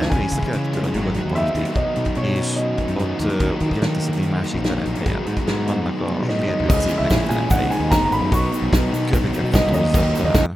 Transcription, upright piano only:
0, 0, Header, 1, 2, 480
1, 0, Start_track
1, 0, Key_signature, 5, "minor"
1, 0, Tempo, 411523
1, 132, Time_signature, 4, 2, 24, 8
1, 6852, Tempo, 406229
1, 12270, End_track
2, 0, Start_track
2, 0, Title_t, "Upright piano"
2, 0, Program_c, 0, 0
2, 115, Note_on_c, 0, 80, 88
2, 1036, Note_off_c, 0, 80, 0
2, 1578, Note_on_c, 0, 76, 104
2, 2022, Note_off_c, 0, 76, 0
2, 2057, Note_on_c, 0, 75, 88
2, 2528, Note_on_c, 0, 73, 80
2, 2550, Note_off_c, 0, 75, 0
2, 2987, Note_on_c, 0, 75, 76
2, 3026, Note_off_c, 0, 73, 0
2, 3675, Note_off_c, 0, 75, 0
2, 7336, Note_on_c, 0, 75, 73
2, 7547, Note_off_c, 0, 75, 0
2, 7565, Note_on_c, 0, 75, 70
2, 7794, Note_off_c, 0, 75, 0
2, 7811, Note_on_c, 0, 75, 83
2, 8155, Note_on_c, 0, 76, 89
2, 8187, Note_off_c, 0, 75, 0
2, 8526, Note_on_c, 0, 80, 85
2, 8539, Note_off_c, 0, 76, 0
2, 8756, Note_off_c, 0, 80, 0
2, 8781, Note_on_c, 0, 78, 92
2, 9018, Note_on_c, 0, 80, 85
2, 9028, Note_off_c, 0, 78, 0
2, 9253, Note_on_c, 0, 82, 111
2, 9267, Note_off_c, 0, 80, 0
2, 9405, Note_off_c, 0, 82, 0
2, 9423, Note_on_c, 0, 82, 76
2, 9492, Note_off_c, 0, 82, 0
2, 9508, Note_on_c, 0, 83, 101
2, 9750, Note_on_c, 0, 85, 102
2, 9751, Note_off_c, 0, 83, 0
2, 10417, Note_off_c, 0, 85, 0
2, 11177, Note_on_c, 0, 75, 82
2, 11406, Note_off_c, 0, 75, 0
2, 11423, Note_on_c, 0, 75, 100
2, 11977, Note_off_c, 0, 75, 0
2, 12022, Note_on_c, 0, 75, 85
2, 12270, Note_off_c, 0, 75, 0
2, 12270, End_track
0, 0, End_of_file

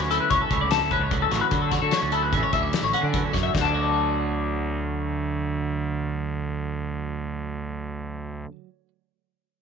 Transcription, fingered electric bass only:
0, 0, Header, 1, 2, 480
1, 0, Start_track
1, 0, Key_signature, 2, "major"
1, 0, Tempo, 406780
1, 1788, Time_signature, 5, 2, 24, 8
1, 11340, End_track
2, 0, Start_track
2, 0, Title_t, "Fingered electric bass"
2, 0, Program_c, 0, 33
2, 0, Note_on_c, 0, 38, 84
2, 212, Note_off_c, 0, 38, 0
2, 361, Note_on_c, 0, 37, 80
2, 469, Note_off_c, 0, 37, 0
2, 596, Note_on_c, 0, 37, 79
2, 928, Note_off_c, 0, 37, 0
2, 940, Note_on_c, 0, 38, 72
2, 1165, Note_off_c, 0, 38, 0
2, 1172, Note_on_c, 0, 37, 98
2, 1514, Note_off_c, 0, 37, 0
2, 1547, Note_on_c, 0, 33, 94
2, 1659, Note_off_c, 0, 33, 0
2, 1787, Note_on_c, 0, 50, 94
2, 2122, Note_off_c, 0, 50, 0
2, 2145, Note_on_c, 0, 50, 83
2, 2257, Note_off_c, 0, 50, 0
2, 2389, Note_on_c, 0, 38, 81
2, 2746, Note_on_c, 0, 33, 100
2, 2764, Note_off_c, 0, 38, 0
2, 2857, Note_off_c, 0, 33, 0
2, 2982, Note_on_c, 0, 38, 90
2, 3207, Note_off_c, 0, 38, 0
2, 3337, Note_on_c, 0, 33, 68
2, 3453, Note_off_c, 0, 33, 0
2, 3575, Note_on_c, 0, 50, 88
2, 3803, Note_off_c, 0, 50, 0
2, 3946, Note_on_c, 0, 42, 70
2, 4169, Note_off_c, 0, 42, 0
2, 4181, Note_on_c, 0, 38, 77
2, 9963, Note_off_c, 0, 38, 0
2, 11340, End_track
0, 0, End_of_file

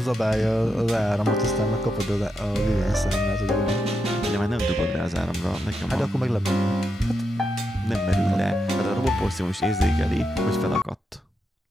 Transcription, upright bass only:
0, 0, Header, 1, 2, 480
1, 0, Start_track
1, 0, Tempo, 557621
1, 280, Time_signature, 4, 2, 24, 8
1, 9313, End_track
2, 0, Start_track
2, 0, Title_t, "Upright bass"
2, 0, Program_c, 0, 32
2, 0, Note_on_c, 0, 34, 72
2, 242, Note_off_c, 0, 34, 0
2, 266, Note_on_c, 0, 34, 61
2, 1197, Note_off_c, 0, 34, 0
2, 1229, Note_on_c, 0, 29, 66
2, 2158, Note_off_c, 0, 29, 0
2, 2191, Note_on_c, 0, 29, 74
2, 2640, Note_off_c, 0, 29, 0
2, 2670, Note_on_c, 0, 33, 71
2, 3119, Note_off_c, 0, 33, 0
2, 3151, Note_on_c, 0, 34, 72
2, 3600, Note_off_c, 0, 34, 0
2, 3628, Note_on_c, 0, 40, 61
2, 4078, Note_off_c, 0, 40, 0
2, 4107, Note_on_c, 0, 39, 66
2, 5037, Note_off_c, 0, 39, 0
2, 5065, Note_on_c, 0, 43, 60
2, 5996, Note_off_c, 0, 43, 0
2, 6025, Note_on_c, 0, 46, 70
2, 6636, Note_off_c, 0, 46, 0
2, 6666, Note_on_c, 0, 43, 52
2, 6820, Note_off_c, 0, 43, 0
2, 6829, Note_on_c, 0, 41, 60
2, 6978, Note_off_c, 0, 41, 0
2, 6983, Note_on_c, 0, 43, 62
2, 7916, Note_off_c, 0, 43, 0
2, 7948, Note_on_c, 0, 40, 64
2, 8399, Note_off_c, 0, 40, 0
2, 8435, Note_on_c, 0, 39, 73
2, 8883, Note_off_c, 0, 39, 0
2, 8914, Note_on_c, 0, 46, 63
2, 9313, Note_off_c, 0, 46, 0
2, 9313, End_track
0, 0, End_of_file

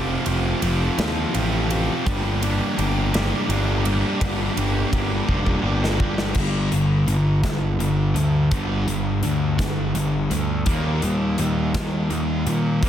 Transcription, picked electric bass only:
0, 0, Header, 1, 2, 480
1, 0, Start_track
1, 0, Key_signature, -2, "minor"
1, 0, Tempo, 719424
1, 1368, Time_signature, 6, 3, 24, 8
1, 8596, End_track
2, 0, Start_track
2, 0, Title_t, "Picked electric bass"
2, 0, Program_c, 0, 34
2, 0, Note_on_c, 0, 29, 88
2, 108, Note_off_c, 0, 29, 0
2, 175, Note_on_c, 0, 29, 84
2, 351, Note_off_c, 0, 29, 0
2, 414, Note_on_c, 0, 29, 96
2, 590, Note_off_c, 0, 29, 0
2, 656, Note_on_c, 0, 39, 99
2, 831, Note_off_c, 0, 39, 0
2, 901, Note_on_c, 0, 33, 90
2, 1252, Note_off_c, 0, 33, 0
2, 1379, Note_on_c, 0, 31, 99
2, 1731, Note_off_c, 0, 31, 0
2, 1857, Note_on_c, 0, 31, 93
2, 2210, Note_off_c, 0, 31, 0
2, 2327, Note_on_c, 0, 31, 81
2, 2683, Note_off_c, 0, 31, 0
2, 2811, Note_on_c, 0, 31, 101
2, 2987, Note_off_c, 0, 31, 0
2, 3049, Note_on_c, 0, 31, 92
2, 3226, Note_off_c, 0, 31, 0
2, 3285, Note_on_c, 0, 31, 81
2, 3463, Note_off_c, 0, 31, 0
2, 3525, Note_on_c, 0, 29, 101
2, 3704, Note_off_c, 0, 29, 0
2, 3757, Note_on_c, 0, 31, 93
2, 4235, Note_off_c, 0, 31, 0
2, 4238, Note_on_c, 0, 31, 78
2, 4472, Note_off_c, 0, 31, 0
2, 4481, Note_on_c, 0, 31, 85
2, 4712, Note_off_c, 0, 31, 0
2, 4716, Note_on_c, 0, 31, 87
2, 4951, Note_off_c, 0, 31, 0
2, 4958, Note_on_c, 0, 31, 89
2, 5184, Note_off_c, 0, 31, 0
2, 5188, Note_on_c, 0, 31, 89
2, 5427, Note_off_c, 0, 31, 0
2, 5435, Note_on_c, 0, 38, 90
2, 5671, Note_off_c, 0, 38, 0
2, 5680, Note_on_c, 0, 31, 90
2, 5914, Note_off_c, 0, 31, 0
2, 5920, Note_on_c, 0, 31, 80
2, 6147, Note_off_c, 0, 31, 0
2, 6151, Note_on_c, 0, 38, 79
2, 6389, Note_off_c, 0, 38, 0
2, 6397, Note_on_c, 0, 31, 96
2, 6632, Note_off_c, 0, 31, 0
2, 6636, Note_on_c, 0, 31, 76
2, 6871, Note_off_c, 0, 31, 0
2, 6875, Note_on_c, 0, 38, 88
2, 7111, Note_off_c, 0, 38, 0
2, 7119, Note_on_c, 0, 39, 79
2, 7353, Note_off_c, 0, 39, 0
2, 7357, Note_on_c, 0, 39, 99
2, 7590, Note_off_c, 0, 39, 0
2, 7594, Note_on_c, 0, 39, 89
2, 7830, Note_off_c, 0, 39, 0
2, 7834, Note_on_c, 0, 39, 89
2, 8070, Note_off_c, 0, 39, 0
2, 8075, Note_on_c, 0, 39, 90
2, 8311, Note_off_c, 0, 39, 0
2, 8316, Note_on_c, 0, 46, 99
2, 8552, Note_off_c, 0, 46, 0
2, 8558, Note_on_c, 0, 39, 89
2, 8596, Note_off_c, 0, 39, 0
2, 8596, End_track
0, 0, End_of_file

